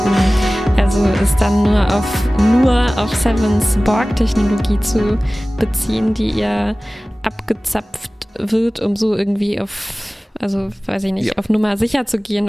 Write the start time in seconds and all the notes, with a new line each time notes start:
Already playing: C#4 E4 G#4 F#5
0.06 G#3 B3 E4 F#4
0.17 kick, clap
0.41 F#1 G#3 B3 E4 F#4, open hi-hat
0.58 B5
0.67 C#2, kick
0.91 F#1, open hi-hat
1.04 C#2 G#3 B3 E4 F#4, low conga
1.16 kick, clap
1.29 high conga
1.40 C#2, open hi-hat
1.65 B3 C#4 D#4 F#4, kick
1.78 low conga
1.89 open hi-hat, high conga, low conga
2.03 B3 C#4 D#4 F#4
2.14 kick, clap
2.23 F#4
2.38 C#2 B3 C#4 D#4 F#4 D#5, open hi-hat
2.63 kick
2.88 C#2 B3 C#4 D#4 F#4, open hi-hat, high conga
3.01 low conga
3.12 kick, clap
3.26 B3 C#4 D#4 G#4
3.37 C#2 B3 C#4 D#4 F#4, open hi-hat
3.50 F#2
3.61 G#1 G#3 A#3 C#4 F#4, kick
3.76 G#4, low conga
3.86 open hi-hat, low conga
3.99 G#3 A#3 C#4 F#4
4.11 kick
4.35 G#1 G#3 A#3 C#4 F#4, open hi-hat
4.60 D#1, kick
4.77 F#5
4.85 G#1, open hi-hat
4.98 D#1 G#3 A#3 C#4 F#4, low conga
5.09 kick
5.23 high conga
5.34 G#1 A#5, open hi-hat
5.58 G#3 A#3 C#4 F#4, kick
5.71 low conga
5.83 open hi-hat, high conga, low conga
5.96 G#3 A#3 C#4 F#4
6.08 kick
6.32 G#1 G#3 A#3 C#4 F#4, open hi-hat
6.57 kick
6.81 G#1, open hi-hat, high conga
6.94 G#3 A#3 C#4 F#4, low conga
7.06 F#1, kick
7.30 G#2, open hi-hat
7.55 F#1 G#3 B3 E4 F#4, kick
7.69 low conga
7.79 open hi-hat, low conga
7.93 G#3 B3 E4 F#4
8.04 kick
8.28 F#1 G#3 B3 E4 F#4, open hi-hat
8.45 B5
8.54 C#2, kick
8.78 F#1, open hi-hat
8.91 C#2 G#3 B3 E4 F#4, low conga
9.03 kick
9.17 high conga
9.27 C#2, open hi-hat
9.52 B3 C#4 D#4 F#4, kick
9.66 low conga
9.77 C#5, open hi-hat, high conga, low conga
9.90 B3 C#4 D#4 F#4
10.01 kick
10.25 C#2 B3 C#4 D#4 F#4, open hi-hat
10.50 kick, high conga
10.75 C#2 B3 C#4 D#4 F#4, open hi-hat, high conga
10.88 C#2, low conga
10.99 kick
11.12 B1 B3 C#4 D#4 G#4
11.24 G#1 B3 C#4 D#4 F#4, open hi-hat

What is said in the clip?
Mm. Also ist dann nur auf nur auf Sevens Borg-Technologie zu beziehen, die ihr abgezapft wird, um so irgendwie auf also weiß ich nicht, ja. auf Nummer sicher zu gehen